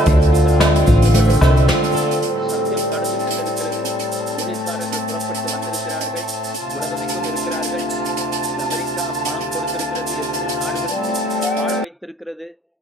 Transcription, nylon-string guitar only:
0.00 1.14 A3 medium
0.00 0.59 C4 medium
0.00 0.32 F4 medium
0.00 1.41 A4 medium
0.06 2.23 D3 loud
0.33 0.86 F4 medium
0.60 2.79 C4 medium
0.87 1.67 F4 medium
1.14 2.79 A3 medium
1.41 1.95 A4 medium
1.68 2.29 F4 medium
1.95 2.79 A4 medium

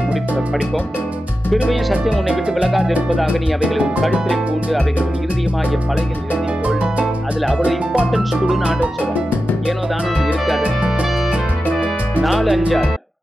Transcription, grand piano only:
0.00 0.11 F5 loud
0.12 0.91 E5 medium
0.28 0.92 F3 medium
0.28 0.92 A3 medium
0.28 0.93 D4 medium
0.95 1.17 G#3 medium
0.95 1.18 B3 soft
0.95 1.18 D4 medium
1.62 2.10 A3 medium
1.62 2.10 C4 medium
1.62 2.10 E4 medium
1.79 1.95 C5 medium
1.96 2.12 D5 medium
2.12 2.29 E5 medium
2.29 2.51 F3 medium
2.29 2.51 C4 soft
2.29 2.52 E4 medium
2.29 2.45 F5 loud
2.46 2.62 E5 loud
2.63 2.74 F5 medium
2.74 2.85 G#5 loud
2.85 2.96 E5 medium
2.91 3.18 A3 medium
2.91 2.94 C#5 medium
2.95 3.18 F3 medium
2.95 3.18 D4 medium
2.95 3.27 D5 medium
3.62 4.10 G#3 medium
3.62 4.10 B3 soft
3.62 4.11 D4 medium
3.62 3.79 E4 medium
3.62 3.78 G#4 medium
3.62 3.79 B4 medium
3.62 3.78 E5 medium
3.79 3.96 G#4 medium
3.79 3.96 D5 medium
3.79 3.96 E5 medium
3.79 3.96 G#5 medium
3.96 4.13 C5 medium
3.96 4.12 C6 loud
4.13 4.29 B4 medium
4.13 4.29 E5 medium
4.13 4.30 G#5 medium
4.13 4.30 B5 loud
4.29 4.77 A3 medium
4.29 4.78 C4 medium
4.29 4.78 E4 medium
4.29 4.47 A4 medium
4.29 4.47 C5 medium
4.29 4.47 E5 medium
4.29 4.47 A5 medium
4.97 5.19 F3 medium
4.97 5.20 C4 soft
4.97 5.20 E4 medium
5.63 6.27 F3 medium
5.63 6.27 A3 medium
5.63 6.28 D4 medium
6.31 6.79 G#3 medium
6.31 6.79 B3 medium
6.31 6.79 D4 medium
6.31 6.47 E4 medium
6.31 6.46 G#4 medium
6.31 6.47 B4 soft
6.31 6.46 E5 medium
6.47 6.64 G#4 medium
6.47 6.64 D5 medium
6.47 6.64 E5 medium
6.47 6.64 G#5 medium
6.65 6.81 C5 medium
6.65 6.81 C6 loud
6.81 6.98 B4 medium
6.81 6.97 E5 medium
6.81 6.97 G#5 medium
6.81 6.97 B5 loud
6.97 7.20 A3 medium
6.97 7.20 C4 medium
6.97 7.21 E4 medium
6.97 7.08 A4 medium
6.97 7.08 C5 medium
6.97 7.08 E5 medium
6.97 7.08 A5 loud
7.47 7.64 E5 loud
7.64 8.12 F3 medium
7.64 8.13 C4 medium
7.64 8.13 E4 medium
7.64 7.81 F5 medium
7.82 7.98 A5 loud
7.98 8.14 C6 medium
8.15 8.31 E6 loud
8.32 8.79 F3 medium
8.32 8.80 A3 medium
8.32 8.80 D4 medium
8.32 8.48 D6 loud
8.49 8.65 C6 medium
8.66 8.82 B5 loud
8.83 8.99 A#5 loud
9.00 9.63 G#3 medium
9.00 9.63 B3 soft
9.00 9.63 D4 medium
9.00 9.16 G#5 medium
9.17 9.26 E5 medium
9.83 10.10 E3 medium
9.83 10.10 E4 medium
9.83 10.10 E5 medium
10.16 10.43 A3 medium
10.16 10.43 A4 medium
10.16 10.43 C5 medium
10.49 10.76 A3 medium
10.49 10.77 A4 medium
10.49 10.77 C5 medium
10.82 10.96 A3 medium
10.82 10.96 A4 medium
10.82 10.96 B4 medium
10.99 11.26 F3 medium
10.99 11.26 F4 medium
10.99 11.27 F5 medium
11.32 11.60 A3 medium
11.32 11.60 A4 medium
11.32 11.60 B4 medium
11.65 11.79 E3 medium
11.65 11.79 E4 medium
11.65 11.79 E5 medium
11.81 12.09 G#3 medium
11.81 12.09 G#4 medium
11.81 12.10 B4 medium
12.14 12.43 E3 medium
12.14 12.43 E4 medium
12.14 12.43 E5 medium
12.49 12.77 E3 medium
12.49 12.77 E4 loud
12.49 12.77 E5 medium
12.83 12.97 A3 medium
12.83 12.97 A4 medium
12.83 12.97 C5 medium

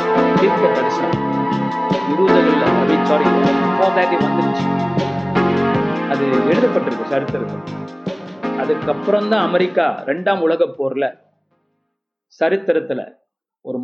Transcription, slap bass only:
1.13 1.42 C#2 loud
1.51 1.66 C#2 medium
2.66 2.81 F#1 loud
4.20 4.50 C#2 medium
4.59 5.67 F#1 loud
5.74 5.89 G#1 medium
7.28 7.58 G#1 medium
7.67 7.82 G#1 medium
8.82 8.97 G#1 medium
10.74 11.83 G#1 medium

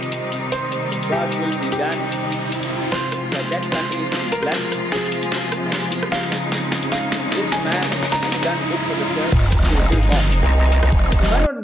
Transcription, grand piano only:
0.00 0.45 D#5 medium
0.52 1.05 C5 medium
1.12 1.65 G4 medium
1.72 2.85 G4 medium
2.92 3.65 C5 medium
3.72 4.25 C5 medium
4.32 4.85 A#4 medium
4.92 6.05 G#4 medium
6.12 6.85 F5 loud
6.92 7.45 F5 medium
7.52 8.05 G#5 loud
8.12 8.52 A#5 loud

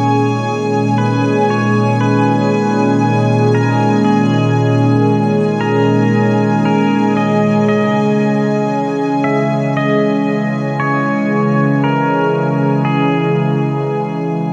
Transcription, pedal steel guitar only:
0.00 0.98 C#5 loud
0.98 1.49 B4 medium
1.50 2.00 C#5 medium
2.01 3.54 B4 medium
3.55 4.06 A#4 medium
4.04 5.63 G#4 medium
5.61 6.64 A#4 medium
6.65 7.16 A#4 medium
7.17 7.67 D#5 medium
7.69 9.24 D#5 medium
9.24 9.76 E5 medium
9.77 10.79 D#5 medium
10.80 11.84 C#5 medium
11.84 12.87 A#4 medium
12.85 14.52 G#4 medium

